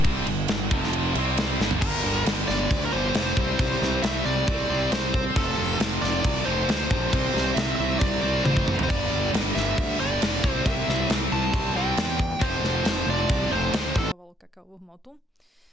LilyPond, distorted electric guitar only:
\new Staff \with { instrumentName = "Distorted electric guitar" } { \clef bass \time 4/4 \key c \mixolydian \tempo 4 = 136 <c g c'>8 <g, d>8 <g, d>8 <f, c f>4 <c g c'>4 <g, d g>8 | <g, d g>2~ <g, d g>8 <g, d g>8 <g, d g>8 <c g c'>8~ | <c g c'>2 <c g c'>8 <c g c'>4 r8 | <f, c f>2~ <f, c f>8 <f, c f>8 <f, c f>4 |
<c g c'>2~ <c g c'>8 <c g c'>8 <c g c'>4 | <g, d g>2~ <g, d g>8 <g, d g>8 <g, d g>8 <c g c'>8~ | <c g c'>2 <c g c'>8 <c g c'>4 r8 | <f, c f>2~ <f, c f>8 <f, c f>8 <f, c f>4 | }